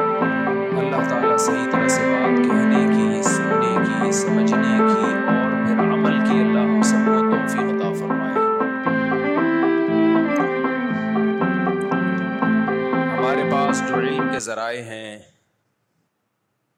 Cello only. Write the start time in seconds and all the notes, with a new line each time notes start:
1.74 C4
2.25 B3
2.50 A3
3.26 G3
3.65 F#3
3.91 G3
4.28 A3
4.54 A3
4.92 G3
5.30 A3
8.86 C4
9.24 D4
9.37 E4
9.89 E4
10.27 D4
10.40 C4
10.77 B3
10.91 A3
11.41 F#3
11.81 G3
11.94 F#3
12.32 G3
12.45 A3
12.69 C4